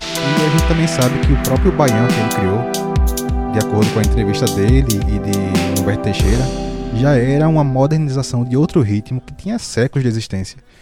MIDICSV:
0, 0, Header, 1, 8, 480
1, 0, Start_track
1, 0, Key_signature, 1, "minor"
1, 0, Tempo, 431655
1, 1370, Time_signature, 4, 2, 24, 8
1, 10520, End_track
2, 0, Start_track
2, 0, Title_t, "Ambient pad"
2, 0, Program_c, 0, 92
2, 0, Note_on_c, 0, 59, 85
2, 0, Note_on_c, 0, 62, 86
2, 0, Note_on_c, 0, 67, 78
2, 0, Note_on_c, 0, 69, 87
2, 0, Note_on_c, 0, 76, 99
2, 0, Note_on_c, 0, 79, 88
2, 0, Note_on_c, 0, 81, 81
2, 326, Note_off_c, 0, 69, 0
2, 411, Note_off_c, 0, 62, 0
2, 993, Note_off_c, 0, 81, 0
2, 3290, Note_on_c, 0, 50, 98
2, 4061, Note_off_c, 0, 76, 0
2, 4161, Note_on_c, 0, 74, 85
2, 5210, Note_off_c, 0, 50, 0
2, 5211, Note_off_c, 0, 59, 0
2, 5211, Note_on_c, 0, 60, 79
2, 5982, Note_off_c, 0, 74, 0
2, 6890, Note_on_c, 0, 59, 81
2, 6891, Note_off_c, 0, 60, 0
2, 6891, Note_off_c, 0, 67, 0
2, 6891, Note_off_c, 0, 79, 0
2, 6967, Note_on_c, 0, 67, 83
2, 7280, Note_on_c, 0, 76, 82
2, 7348, Note_on_c, 0, 79, 80
2, 8766, Note_off_c, 0, 59, 0
2, 8766, Note_off_c, 0, 67, 0
2, 9006, Note_off_c, 0, 76, 0
2, 9006, Note_off_c, 0, 79, 0
2, 10520, End_track
3, 0, Start_track
3, 0, Title_t, "Brass ensemble"
3, 0, Program_c, 1, 61
3, 170, Note_on_c, 1, 67, 90
3, 171, Note_on_c, 1, 64, 96
3, 171, Note_on_c, 1, 71, 110
3, 747, Note_off_c, 1, 64, 0
3, 747, Note_off_c, 1, 67, 0
3, 747, Note_off_c, 1, 71, 0
3, 778, Note_on_c, 1, 64, 83
3, 778, Note_on_c, 1, 67, 73
3, 778, Note_on_c, 1, 71, 87
3, 838, Note_off_c, 1, 64, 0
3, 838, Note_off_c, 1, 67, 0
3, 838, Note_off_c, 1, 71, 0
3, 2090, Note_on_c, 1, 64, 99
3, 2090, Note_on_c, 1, 67, 89
3, 2090, Note_on_c, 1, 71, 107
3, 2667, Note_off_c, 1, 64, 0
3, 2667, Note_off_c, 1, 67, 0
3, 2667, Note_off_c, 1, 71, 0
3, 2697, Note_on_c, 1, 64, 83
3, 2697, Note_on_c, 1, 67, 74
3, 2697, Note_on_c, 1, 71, 89
3, 2758, Note_off_c, 1, 64, 0
3, 2758, Note_off_c, 1, 67, 0
3, 2758, Note_off_c, 1, 71, 0
3, 10520, End_track
4, 0, Start_track
4, 0, Title_t, "Analog synth pad"
4, 0, Program_c, 2, 89
4, 0, Note_on_c, 2, 52, 78
4, 0, Note_on_c, 2, 55, 73
4, 0, Note_on_c, 2, 59, 71
4, 0, Note_on_c, 2, 67, 85
4, 3252, Note_off_c, 2, 52, 0
4, 3290, Note_on_c, 2, 50, 80
4, 5166, Note_off_c, 2, 55, 0
4, 5166, Note_off_c, 2, 59, 0
4, 5191, Note_off_c, 2, 50, 0
4, 5210, Note_on_c, 2, 52, 79
4, 5210, Note_on_c, 2, 55, 70
4, 5210, Note_on_c, 2, 60, 69
4, 6846, Note_off_c, 2, 67, 0
4, 6873, Note_off_c, 2, 52, 0
4, 6873, Note_off_c, 2, 55, 0
4, 6873, Note_off_c, 2, 60, 0
4, 10520, End_track
5, 0, Start_track
5, 0, Title_t, "Wobble bass"
5, 0, Program_c, 3, 39
5, 6890, Note_on_c, 3, 28, 101
5, 7113, Note_off_c, 3, 28, 0
5, 10520, End_track
6, 0, Start_track
6, 0, Title_t, "Downlifter"
6, 0, Program_c, 4, 103
6, 0, Note_on_c, 4, 60, 71
6, 3291, Note_off_c, 4, 60, 0
6, 10520, End_track
7, 0, Start_track
7, 0, Title_t, "Impact"
7, 0, Program_c, 5, 103
7, 6890, Note_on_c, 5, 60, 66
7, 8810, Note_off_c, 5, 60, 0
7, 10520, End_track
8, 0, Start_track
8, 0, Title_t, "Drums"
8, 171, Note_on_c, 9, 42, 83
8, 282, Note_off_c, 9, 42, 0
8, 410, Note_on_c, 9, 38, 118
8, 522, Note_off_c, 9, 38, 0
8, 650, Note_on_c, 9, 36, 105
8, 650, Note_on_c, 9, 42, 79
8, 761, Note_off_c, 9, 42, 0
8, 762, Note_off_c, 9, 36, 0
8, 1130, Note_on_c, 9, 46, 97
8, 1242, Note_off_c, 9, 46, 0
8, 1370, Note_on_c, 9, 36, 122
8, 1482, Note_off_c, 9, 36, 0
8, 1610, Note_on_c, 9, 42, 83
8, 1610, Note_on_c, 9, 82, 50
8, 1722, Note_off_c, 9, 42, 0
8, 1722, Note_off_c, 9, 82, 0
8, 1738, Note_on_c, 9, 36, 63
8, 1849, Note_off_c, 9, 36, 0
8, 2090, Note_on_c, 9, 42, 83
8, 2202, Note_off_c, 9, 42, 0
8, 2330, Note_on_c, 9, 38, 125
8, 2441, Note_off_c, 9, 38, 0
8, 2570, Note_on_c, 9, 42, 82
8, 2570, Note_on_c, 9, 82, 48
8, 2682, Note_off_c, 9, 42, 0
8, 2682, Note_off_c, 9, 82, 0
8, 3050, Note_on_c, 9, 46, 96
8, 3161, Note_off_c, 9, 46, 0
8, 3290, Note_on_c, 9, 36, 125
8, 3401, Note_off_c, 9, 36, 0
8, 3418, Note_on_c, 9, 82, 58
8, 3529, Note_off_c, 9, 82, 0
8, 3530, Note_on_c, 9, 42, 80
8, 3530, Note_on_c, 9, 82, 50
8, 3642, Note_off_c, 9, 42, 0
8, 3642, Note_off_c, 9, 82, 0
8, 3658, Note_on_c, 9, 36, 64
8, 3769, Note_off_c, 9, 36, 0
8, 4010, Note_on_c, 9, 42, 80
8, 4122, Note_off_c, 9, 42, 0
8, 4250, Note_on_c, 9, 38, 124
8, 4361, Note_off_c, 9, 38, 0
8, 4490, Note_on_c, 9, 36, 110
8, 4490, Note_on_c, 9, 42, 80
8, 4601, Note_off_c, 9, 36, 0
8, 4602, Note_off_c, 9, 42, 0
8, 4971, Note_on_c, 9, 46, 91
8, 5082, Note_off_c, 9, 46, 0
8, 5210, Note_on_c, 9, 36, 120
8, 5321, Note_off_c, 9, 36, 0
8, 5450, Note_on_c, 9, 42, 79
8, 5450, Note_on_c, 9, 82, 51
8, 5561, Note_off_c, 9, 42, 0
8, 5561, Note_off_c, 9, 82, 0
8, 5578, Note_on_c, 9, 36, 64
8, 5689, Note_off_c, 9, 36, 0
8, 5931, Note_on_c, 9, 42, 76
8, 6042, Note_off_c, 9, 42, 0
8, 6170, Note_on_c, 9, 38, 122
8, 6282, Note_off_c, 9, 38, 0
8, 6410, Note_on_c, 9, 42, 79
8, 6410, Note_on_c, 9, 82, 50
8, 6521, Note_off_c, 9, 42, 0
8, 6521, Note_off_c, 9, 82, 0
8, 6891, Note_on_c, 9, 36, 114
8, 6891, Note_on_c, 9, 49, 87
8, 7002, Note_off_c, 9, 36, 0
8, 7002, Note_off_c, 9, 49, 0
8, 10520, End_track
0, 0, End_of_file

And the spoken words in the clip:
E a gente também sabe que o próprio baião que ele criou, de acordo com a entrevista dele e de Humberto Teixeira, já era uma modernização de outro ritmo que tinha séculos de existência.